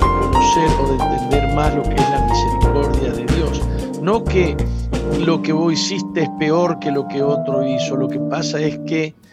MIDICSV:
0, 0, Header, 1, 8, 480
1, 0, Start_track
1, 0, Tempo, 652174
1, 15, Time_signature, 4, 2, 24, 8
1, 6614, End_track
2, 0, Start_track
2, 0, Title_t, "Grand piano"
2, 0, Program_c, 0, 0
2, 16, Note_on_c, 0, 84, 107
2, 258, Note_on_c, 0, 82, 115
2, 263, Note_off_c, 0, 84, 0
2, 707, Note_off_c, 0, 82, 0
2, 735, Note_on_c, 0, 79, 83
2, 977, Note_on_c, 0, 77, 91
2, 982, Note_off_c, 0, 79, 0
2, 1457, Note_on_c, 0, 80, 90
2, 1470, Note_off_c, 0, 77, 0
2, 1679, Note_off_c, 0, 80, 0
2, 1697, Note_on_c, 0, 82, 87
2, 3106, Note_off_c, 0, 82, 0
2, 6614, End_track
3, 0, Start_track
3, 0, Title_t, "Clean electric guitar"
3, 0, Program_c, 1, 27
3, 29, Note_on_c, 1, 58, 81
3, 126, Note_off_c, 1, 58, 0
3, 265, Note_on_c, 1, 60, 74
3, 364, Note_off_c, 1, 60, 0
3, 743, Note_on_c, 1, 63, 72
3, 843, Note_off_c, 1, 63, 0
3, 1221, Note_on_c, 1, 60, 81
3, 1321, Note_off_c, 1, 60, 0
3, 1369, Note_on_c, 1, 63, 71
3, 1434, Note_off_c, 1, 63, 0
3, 1697, Note_on_c, 1, 65, 77
3, 1799, Note_off_c, 1, 65, 0
3, 1848, Note_on_c, 1, 60, 83
3, 1913, Note_off_c, 1, 60, 0
3, 1943, Note_on_c, 1, 58, 77
3, 2043, Note_off_c, 1, 58, 0
3, 2184, Note_on_c, 1, 60, 74
3, 2283, Note_off_c, 1, 60, 0
3, 2566, Note_on_c, 1, 62, 69
3, 2632, Note_off_c, 1, 62, 0
3, 2808, Note_on_c, 1, 60, 79
3, 2873, Note_off_c, 1, 60, 0
3, 3142, Note_on_c, 1, 58, 70
3, 3242, Note_off_c, 1, 58, 0
3, 3628, Note_on_c, 1, 60, 71
3, 3726, Note_off_c, 1, 60, 0
3, 3776, Note_on_c, 1, 62, 68
3, 3838, Note_off_c, 1, 62, 0
3, 6614, End_track
4, 0, Start_track
4, 0, Title_t, "Tine electric piano"
4, 0, Program_c, 2, 4
4, 0, Control_c, 2, 64, 127
4, 16, Note_on_c, 2, 50, 90
4, 20, Note_on_c, 2, 55, 88
4, 23, Note_on_c, 2, 60, 87
4, 24, Control_c, 2, 64, 0
4, 26, Note_on_c, 2, 65, 85
4, 30, Note_on_c, 2, 70, 104
4, 161, Control_c, 2, 64, 127
4, 776, Note_off_c, 2, 50, 0
4, 778, Note_off_c, 2, 55, 0
4, 780, Note_off_c, 2, 60, 0
4, 781, Note_off_c, 2, 65, 0
4, 783, Note_off_c, 2, 70, 0
4, 1221, Note_on_c, 2, 50, 67
4, 1224, Note_on_c, 2, 55, 69
4, 1228, Note_on_c, 2, 60, 64
4, 1231, Note_on_c, 2, 65, 62
4, 1235, Note_on_c, 2, 70, 83
4, 1800, Note_off_c, 2, 50, 0
4, 1802, Note_off_c, 2, 55, 0
4, 1804, Note_off_c, 2, 60, 0
4, 1805, Note_off_c, 2, 65, 0
4, 1807, Note_off_c, 2, 70, 0
4, 1939, Note_on_c, 2, 50, 96
4, 1942, Note_on_c, 2, 55, 80
4, 1945, Note_on_c, 2, 60, 83
4, 1946, Control_c, 2, 64, 0
4, 1948, Note_on_c, 2, 65, 83
4, 1953, Note_on_c, 2, 70, 106
4, 2061, Control_c, 2, 64, 127
4, 2698, Note_off_c, 2, 50, 0
4, 2699, Note_off_c, 2, 55, 0
4, 2700, Note_off_c, 2, 60, 0
4, 2702, Note_off_c, 2, 65, 0
4, 2704, Note_off_c, 2, 70, 0
4, 3135, Note_on_c, 2, 50, 79
4, 3137, Note_on_c, 2, 55, 74
4, 3141, Note_on_c, 2, 60, 81
4, 3144, Note_on_c, 2, 65, 83
4, 3146, Note_on_c, 2, 70, 88
4, 3375, Note_off_c, 2, 50, 0
4, 3376, Note_off_c, 2, 55, 0
4, 3378, Note_off_c, 2, 60, 0
4, 3379, Note_off_c, 2, 65, 0
4, 3380, Note_off_c, 2, 70, 0
4, 3383, Control_c, 2, 64, 0
4, 3505, Control_c, 2, 64, 127
4, 3617, Note_on_c, 2, 50, 75
4, 3622, Note_on_c, 2, 55, 72
4, 3624, Note_on_c, 2, 60, 69
4, 3629, Note_on_c, 2, 65, 69
4, 3632, Note_on_c, 2, 70, 85
4, 3815, Note_off_c, 2, 50, 0
4, 3817, Note_off_c, 2, 55, 0
4, 3818, Note_off_c, 2, 60, 0
4, 3820, Note_off_c, 2, 65, 0
4, 3822, Note_off_c, 2, 70, 0
4, 3850, Note_on_c, 2, 84, 84
4, 3857, Note_on_c, 2, 53, 42
4, 3861, Note_on_c, 2, 55, 38
4, 3865, Control_c, 2, 64, 0
4, 3866, Note_on_c, 2, 62, 48
4, 3980, Control_c, 2, 64, 127
4, 4092, Note_on_c, 2, 82, 82
4, 4100, Note_off_c, 2, 84, 0
4, 4546, Note_off_c, 2, 53, 0
4, 4549, Note_off_c, 2, 55, 0
4, 4551, Note_off_c, 2, 62, 0
4, 4578, Note_on_c, 2, 79, 70
4, 4588, Note_off_c, 2, 82, 0
4, 4815, Note_on_c, 2, 77, 71
4, 4824, Note_off_c, 2, 79, 0
4, 5044, Note_off_c, 2, 77, 0
4, 5053, Note_on_c, 2, 77, 72
4, 5299, Note_on_c, 2, 76, 72
4, 5301, Note_off_c, 2, 77, 0
4, 5302, Note_on_c, 2, 52, 44
4, 5304, Control_c, 2, 64, 0
4, 5307, Note_on_c, 2, 59, 40
4, 5312, Note_on_c, 2, 51, 51
4, 5438, Control_c, 2, 64, 127
4, 5543, Note_on_c, 2, 74, 62
4, 5544, Note_off_c, 2, 76, 0
4, 5754, Note_off_c, 2, 52, 0
4, 5757, Note_off_c, 2, 59, 0
4, 5760, Note_off_c, 2, 51, 0
4, 5785, Control_c, 2, 64, 0
4, 5787, Note_on_c, 2, 51, 47
4, 5792, Note_on_c, 2, 58, 41
4, 5798, Note_on_c, 2, 62, 50
4, 5904, Control_c, 2, 64, 127
4, 6614, Note_off_c, 2, 51, 0
4, 6614, Note_off_c, 2, 58, 0
4, 6614, Note_off_c, 2, 62, 0
4, 6614, Note_off_c, 2, 74, 0
4, 6614, End_track
5, 0, Start_track
5, 0, Title_t, "Fingered electric bass"
5, 0, Program_c, 3, 33
5, 16, Note_on_c, 3, 29, 102
5, 357, Note_off_c, 3, 29, 0
5, 500, Note_on_c, 3, 29, 86
5, 740, Note_off_c, 3, 29, 0
5, 740, Note_on_c, 3, 31, 90
5, 866, Note_off_c, 3, 31, 0
5, 979, Note_on_c, 3, 32, 87
5, 1191, Note_off_c, 3, 32, 0
5, 1364, Note_on_c, 3, 31, 79
5, 1447, Note_off_c, 3, 31, 0
5, 1602, Note_on_c, 3, 29, 87
5, 1700, Note_off_c, 3, 29, 0
5, 1700, Note_on_c, 3, 32, 95
5, 1911, Note_off_c, 3, 32, 0
5, 1935, Note_on_c, 3, 34, 109
5, 2276, Note_off_c, 3, 34, 0
5, 2421, Note_on_c, 3, 36, 86
5, 2631, Note_off_c, 3, 36, 0
5, 2659, Note_on_c, 3, 34, 84
5, 2785, Note_off_c, 3, 34, 0
5, 3138, Note_on_c, 3, 38, 79
5, 3350, Note_off_c, 3, 38, 0
5, 3380, Note_on_c, 3, 34, 95
5, 3804, Note_off_c, 3, 34, 0
5, 6614, End_track
6, 0, Start_track
6, 0, Title_t, "Muted clean electric guitar strokes"
6, 987, Note_on_c, 9, 29, 47
6, 1061, Note_off_c, 9, 29, 0
6, 1462, Note_on_c, 9, 29, 44
6, 1536, Note_off_c, 9, 29, 0
6, 2665, Note_on_c, 9, 29, 44
6, 2738, Note_off_c, 9, 29, 0
6, 3391, Note_on_c, 9, 29, 41
6, 3464, Note_off_c, 9, 29, 0
6, 6614, End_track
7, 0, Start_track
7, 0, Title_t, "Muted fingered electric bass strokes"
7, 403, Note_on_c, 9, 29, 46
7, 477, Note_off_c, 9, 29, 0
7, 2322, Note_on_c, 9, 29, 44
7, 2396, Note_off_c, 9, 29, 0
7, 3045, Note_on_c, 9, 29, 42
7, 3118, Note_off_c, 9, 29, 0
7, 6614, End_track
8, 0, Start_track
8, 0, Title_t, "Drums"
8, 1, Note_on_c, 9, 42, 82
8, 12, Note_on_c, 9, 36, 112
8, 16, Note_on_c, 9, 82, 62
8, 75, Note_off_c, 9, 42, 0
8, 86, Note_off_c, 9, 36, 0
8, 89, Note_off_c, 9, 82, 0
8, 160, Note_on_c, 9, 42, 35
8, 164, Note_on_c, 9, 82, 48
8, 172, Note_on_c, 9, 38, 32
8, 234, Note_off_c, 9, 42, 0
8, 238, Note_off_c, 9, 82, 0
8, 243, Note_on_c, 9, 36, 88
8, 243, Note_on_c, 9, 42, 67
8, 245, Note_off_c, 9, 38, 0
8, 250, Note_on_c, 9, 82, 42
8, 316, Note_off_c, 9, 36, 0
8, 316, Note_off_c, 9, 42, 0
8, 324, Note_off_c, 9, 82, 0
8, 387, Note_on_c, 9, 42, 52
8, 389, Note_on_c, 9, 82, 44
8, 461, Note_off_c, 9, 42, 0
8, 462, Note_off_c, 9, 82, 0
8, 488, Note_on_c, 9, 26, 51
8, 488, Note_on_c, 9, 82, 53
8, 501, Note_on_c, 9, 39, 78
8, 505, Note_on_c, 9, 38, 107
8, 562, Note_off_c, 9, 26, 0
8, 562, Note_off_c, 9, 82, 0
8, 574, Note_off_c, 9, 39, 0
8, 579, Note_off_c, 9, 38, 0
8, 631, Note_on_c, 9, 82, 44
8, 705, Note_off_c, 9, 82, 0
8, 728, Note_on_c, 9, 42, 60
8, 738, Note_on_c, 9, 82, 49
8, 802, Note_off_c, 9, 42, 0
8, 812, Note_off_c, 9, 82, 0
8, 868, Note_on_c, 9, 42, 53
8, 870, Note_on_c, 9, 82, 44
8, 887, Note_on_c, 9, 38, 33
8, 941, Note_off_c, 9, 42, 0
8, 943, Note_off_c, 9, 82, 0
8, 960, Note_off_c, 9, 38, 0
8, 965, Note_on_c, 9, 42, 86
8, 968, Note_on_c, 9, 82, 62
8, 1038, Note_off_c, 9, 42, 0
8, 1041, Note_off_c, 9, 82, 0
8, 1096, Note_on_c, 9, 42, 32
8, 1113, Note_on_c, 9, 82, 40
8, 1170, Note_off_c, 9, 42, 0
8, 1187, Note_off_c, 9, 82, 0
8, 1203, Note_on_c, 9, 42, 61
8, 1209, Note_on_c, 9, 82, 46
8, 1224, Note_on_c, 9, 36, 90
8, 1277, Note_off_c, 9, 42, 0
8, 1282, Note_off_c, 9, 82, 0
8, 1297, Note_off_c, 9, 36, 0
8, 1354, Note_on_c, 9, 42, 45
8, 1356, Note_on_c, 9, 82, 41
8, 1427, Note_off_c, 9, 42, 0
8, 1430, Note_off_c, 9, 82, 0
8, 1454, Note_on_c, 9, 26, 59
8, 1454, Note_on_c, 9, 82, 56
8, 1462, Note_on_c, 9, 39, 95
8, 1466, Note_on_c, 9, 38, 116
8, 1527, Note_off_c, 9, 26, 0
8, 1527, Note_off_c, 9, 82, 0
8, 1535, Note_off_c, 9, 39, 0
8, 1540, Note_off_c, 9, 38, 0
8, 1585, Note_on_c, 9, 42, 35
8, 1598, Note_on_c, 9, 82, 44
8, 1659, Note_off_c, 9, 42, 0
8, 1671, Note_off_c, 9, 82, 0
8, 1680, Note_on_c, 9, 42, 54
8, 1754, Note_off_c, 9, 42, 0
8, 1823, Note_on_c, 9, 42, 47
8, 1841, Note_on_c, 9, 82, 43
8, 1897, Note_off_c, 9, 42, 0
8, 1915, Note_off_c, 9, 82, 0
8, 1920, Note_on_c, 9, 42, 76
8, 1932, Note_on_c, 9, 36, 108
8, 1934, Note_on_c, 9, 82, 56
8, 1994, Note_off_c, 9, 42, 0
8, 2005, Note_off_c, 9, 36, 0
8, 2007, Note_off_c, 9, 82, 0
8, 2079, Note_on_c, 9, 42, 33
8, 2086, Note_on_c, 9, 82, 47
8, 2152, Note_off_c, 9, 42, 0
8, 2159, Note_off_c, 9, 82, 0
8, 2162, Note_on_c, 9, 42, 62
8, 2163, Note_on_c, 9, 36, 90
8, 2175, Note_on_c, 9, 82, 43
8, 2235, Note_off_c, 9, 42, 0
8, 2236, Note_off_c, 9, 36, 0
8, 2249, Note_off_c, 9, 82, 0
8, 2306, Note_on_c, 9, 42, 53
8, 2315, Note_on_c, 9, 82, 45
8, 2380, Note_off_c, 9, 42, 0
8, 2388, Note_off_c, 9, 82, 0
8, 2414, Note_on_c, 9, 26, 54
8, 2414, Note_on_c, 9, 82, 54
8, 2423, Note_on_c, 9, 39, 81
8, 2428, Note_on_c, 9, 38, 98
8, 2487, Note_off_c, 9, 26, 0
8, 2487, Note_off_c, 9, 82, 0
8, 2496, Note_off_c, 9, 39, 0
8, 2501, Note_off_c, 9, 38, 0
8, 2550, Note_on_c, 9, 42, 35
8, 2552, Note_on_c, 9, 82, 46
8, 2624, Note_off_c, 9, 42, 0
8, 2625, Note_off_c, 9, 82, 0
8, 2649, Note_on_c, 9, 42, 63
8, 2663, Note_on_c, 9, 82, 46
8, 2723, Note_off_c, 9, 42, 0
8, 2737, Note_off_c, 9, 82, 0
8, 2789, Note_on_c, 9, 42, 55
8, 2799, Note_on_c, 9, 82, 47
8, 2808, Note_on_c, 9, 38, 34
8, 2863, Note_off_c, 9, 42, 0
8, 2873, Note_off_c, 9, 82, 0
8, 2881, Note_off_c, 9, 38, 0
8, 2896, Note_on_c, 9, 82, 65
8, 2969, Note_off_c, 9, 82, 0
8, 3040, Note_on_c, 9, 82, 44
8, 3113, Note_off_c, 9, 82, 0
8, 3134, Note_on_c, 9, 82, 46
8, 3208, Note_off_c, 9, 82, 0
8, 3281, Note_on_c, 9, 82, 39
8, 3354, Note_off_c, 9, 82, 0
8, 3379, Note_on_c, 9, 26, 57
8, 3379, Note_on_c, 9, 82, 57
8, 3452, Note_off_c, 9, 26, 0
8, 3452, Note_off_c, 9, 82, 0
8, 3524, Note_on_c, 9, 82, 40
8, 3598, Note_off_c, 9, 82, 0
8, 3631, Note_on_c, 9, 38, 94
8, 3704, Note_off_c, 9, 38, 0
8, 3762, Note_on_c, 9, 82, 43
8, 3772, Note_on_c, 9, 38, 83
8, 3835, Note_off_c, 9, 82, 0
8, 3846, Note_off_c, 9, 38, 0
8, 6614, End_track
0, 0, End_of_file